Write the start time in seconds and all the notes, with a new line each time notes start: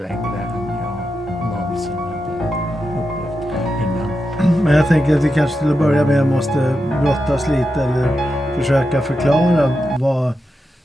0.09 A#1 F5
0.24 C#6
0.39 F5
0.54 F4
0.69 F5
0.83 C#6
0.98 F5
1.14 F4
1.27 F2 F5
1.41 C#6
1.55 F5
1.70 F4
1.85 F5
1.98 C#6
2.12 F5
2.26 F4
2.40 A1 D#5
2.52 C6
2.67 D#5
2.81 F4
2.95 D#5
3.10 C6
3.24 D#5
3.37 F4
3.52 A#1 C#5
3.66 A#5
3.80 C#5
3.94 F4
4.09 C#5
4.24 A#5
4.37 C#5
4.50 F4
4.65 C#2 C#5
4.80 G#5
4.95 C#5
5.08 F4
5.22 C#5
5.38 G#5
5.52 C#5
5.66 F4
5.79 G#2 C#5
5.93 G#5
6.07 C#5
6.21 F4
6.34 C#5
6.48 G#5
6.63 C#5
6.76 F4
6.91 C2 D#5
7.06 G#5
7.19 D#5
7.33 F#4
7.47 D#5
7.62 G#5
7.75 D#5
7.88 F#4
8.03 C#2 C#5
8.18 G#5
8.33 C#5
8.47 F4
8.60 C#5
8.75 G#5
8.91 C#5
9.04 F4
9.18 B1 D#5
9.31 D#4 G#5
9.47 D#5
9.60 D#4
9.76 D#5
9.90 G#5